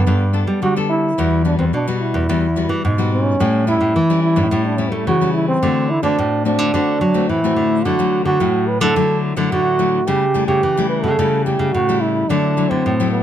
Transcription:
Already playing: B3
0.06 G2 G3 B3 D4 A4
0.33 B3 D4 A4
0.47 G3
0.62 D3 G3 F#4
0.76 B3 D4 A4
0.89 E4
1.18 E2 E3 G3 B3 F#4
1.45 G3 B3 D4 F#4
1.59 E2 C4
1.73 B2 D4
1.88 G3 B3 F#4
2.01 E4
2.14 E2
2.29 E2 E3 G3 B3 F#4
2.56 G3 B3 F#4
2.69 E3
2.85 G#2 B2
2.98 G3 B3 F#4
3.13 C#4
3.40 A2 G3 C#4 E4
3.67 G3 C#4 E4
3.81 A2
3.96 E3
4.10 G3 C#4 E4
4.23 E4
4.36 A2 G3 C#4 E4
4.51 A2 G3 C#4 E4
4.66 D4
4.78 G3 C#4 E4
4.92 A3
5.07 C#3 E3 F#4
5.21 G3 C#4 E4
5.34 E4
5.48 C4
5.62 D3 A3 C4 F#4
5.90 E4
6.03 D3 A3 C4 D4 F#4
6.18 A2
6.45 A3 C4 D4 F#4
6.58 D3
6.74 D3 A3 C4 F#4
7.01 F#3
7.14 A3 C4 F#4
7.29 A2 E3 E4
7.44 A3 C4 F#4
7.56 D3
7.85 D3 F#3 A3 E4 F#4
7.99 F#3 A3 E4
8.25 D3 F#4
8.40 A2 F#3 A3 E4
8.68 B4
8.81 D3 F#3 A3 E4 A4
8.96 D3 F#3 A3 E4
9.36 D3 F#3 A3 E4
9.52 A2 D3 F#4
9.79 F#3 A3 E4
10.07 C#3 G3 A3 E4 G4
10.34 G3 A3 E4
10.47 C#3 G4
10.63 C#3 E3
10.77 G3 A3 E4
10.89 B4
11.03 C#3 A4
11.19 C#3 G3 A3 E4
11.44 G3 A3 E4 G4
11.59 C#3
11.73 A2 C#3 F#4
11.89 G3 A3 E4
12.01 E4
12.29 D3 F#3 A3 D4 E4
12.57 F#3 A3 E4
12.69 D3 C4
12.86 A2
13.00 F#3 A3 E4
13.12 B3

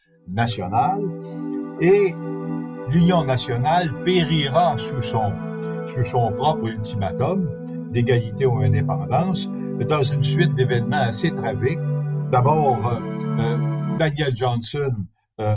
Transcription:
0.04 E3 B3 D4 G4 B4
4.04 E3 A3 A4
8.04 D3 G3 G4
12.04 D3 F#3 A3 E4 A4

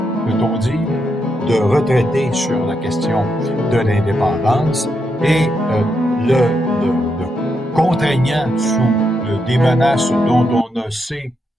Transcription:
Already playing: E3 A3
0.00 F#3 C#4 E4
0.14 E3 G#3 A3 C#4 E4
0.26 B3
0.31 A2 E3 A3 C#4 E4
0.49 E3 A3 C#4 E4
0.68 E3 A3 C#4 E4
0.85 C#3 E3 G#3 B3 C#4 G#4
1.04 G#3 B3 C#4 G#4
1.22 E3 G#3 B3 C#4 G#4
1.39 E3 F#3 G#3 B3 C#4 G#4
1.59 G#3 B3 C#4 G#4
1.76 G#3 B3 C#4 G#4
1.94 E3 G#3 B3 C#4 G#4
2.13 G#3 B3 C#4 G#4
2.30 F#3 G#3 B3 C#4 G#4
2.47 E3 G#3 B3 C#4 G#4
2.68 G#3 B3 C#4 G#4
2.83 G#3 B3 C#4 G#4
3.02 A2 E3 A3 C#4 E4 A4
3.21 A3 C#4 E4 A4
3.39 C#3 A3 C#4 E4 A4
3.56 A2 B2 A3 C#4 E4 A4
3.75 A2 A3 C#4 E4 A4
3.93 A3 C#4 E4 A4
4.10 A2 C#3 A3 C#4 E4 A4
4.29 A3 C#4 E4 A4
4.47 B2 A3 C#4 E4 A4
4.64 A2 C#3 A3 C#4 E4 A4
4.84 A3 C#4 E4 A4
5.01 A3 C#4 E4 A4
5.18 E3 G#3 B3 C#4 G#4
5.37 G#3 B3 C#4 G#4
5.55 G#3 B3 C#4 G#4
5.72 E3 G#3 A3 B3 C#4 G#4
5.92 G#3 B3 C#4 G#4
6.09 G#3 B3 C#4 G#4
6.26 E3 G#3 B3 C#4 G#4
6.46 G#3 B3 C#4 G#4
6.63 G#3 B3 C#4 G#4
6.80 E3 G#3 B3 C#4 G#4
6.99 G#3 B3 C#4 G#4
7.18 G#3 B3 C#4 G#4
7.35 A2 C#3 E3 A3 C#4 E4
7.55 E3 A3 C#4 E4
7.72 E3 A3 C#4 E4
7.90 A2 E3 F#3 A3 C#4 E4
8.10 E3 A3 C#4 E4
8.27 E3 A3 C#4 E4
8.44 A2 E3 A3 C#4 E4
8.62 E3 A3 C#4 E4
8.81 E3 A3 C#4 E4
8.98 A2 E3 A3 C#4 E4
9.18 E3 A3 C#4 E4
9.36 E3 A3 C#4 E4
9.54 E3 G#3 B3 E4
9.76 E3
9.89 E3 G#3 B3 E4
9.94 G#3
10.07 E3 G#3 B3 E4
10.11 G#3
10.30 B3
10.43 E3 G#3 B3 E4
10.48 B3

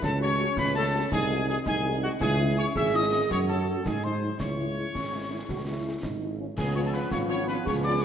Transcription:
0.02 C#2 C#4 A4 A5, concert bass drum, snare
0.21 A3 C#4 F#4 C#5 C#6
0.39 A3 C#4 F#4
0.57 C#2 B4 B5, concert bass drum, snare
0.74 A3 C#4 F#4 A4 A5
0.94 A3 C#4 F#4
1.12 C2 D#4 G#4 G#5, concert bass drum, snare
1.31 G#3 D#4 F#4
1.48 G#3 D#4 F#4 G#4 G#5
1.66 C2 D#4 G#4 G#5, concert bass drum, snare
1.85 G#3 D#4 F#4
2.02 G#3 D#4 F#4 F#5
2.20 C#2 E4 G#4 G#5, concert bass drum, snare, crash
2.38 G#3 C#4 E4
2.56 G#3 C#4 E4 C#5 C#6
2.76 G#1 G#4 E5 E6, concert bass drum, snare
2.94 G#3 C#4 E4 D#5 D#6
3.13 G#3 C#4 E4
3.31 F#2 F#4 C#5 C#6, concert bass drum, snare
3.48 F#3 C#4 F#4 A4 A5
3.69 F#3 C#4 F#4
3.85 G#2 D#4 G#4 G#5, concert bass drum, snare
4.03 F#3 G#3 D#4 C5 C6
4.22 F#3 G#3 D#4
4.38 C#2 E4 C#5 C#6, concert bass drum, snare
4.58 G#3 E4
4.77 G#3 E4
4.93 G#1 C#4, concert bass drum, snare
5.12 G#3 E4
5.29 G#3 E4
5.49 C#2 F#4, concert bass drum, snare
5.65 G#3 E4
5.84 G#3 E4
6.03 G#1 D#4, concert bass drum, snare
6.20 G#3 E4
6.39 G#3 C#4 E4
6.56 C#2 F3 B3 C#4 G#4 G#5, concert bass drum, snare, crash
6.74 B3 C#4 F4 C#5 C#6
6.85 A4 A5
6.93 B3 C#4 F4 B4 B5, snare
7.11 G#1 F4 C#5 C#6, concert bass drum, snare
7.29 B3 C#4 F4 C#5 C#6, snare
7.47 B3 C#4 F4 B4 B5, snare
7.65 C#2 G#4 C#5 C#6, concert bass drum, snare
7.83 B3 C#4 F4 D5 D6
8.01 C#6

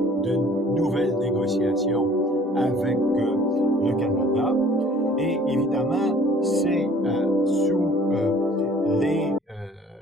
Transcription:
Already playing: G3 D4 B4
0.05 F#4
1.93 A3 C4 G4
3.80 C5
5.68 G3 E4 B4
7.55 A4

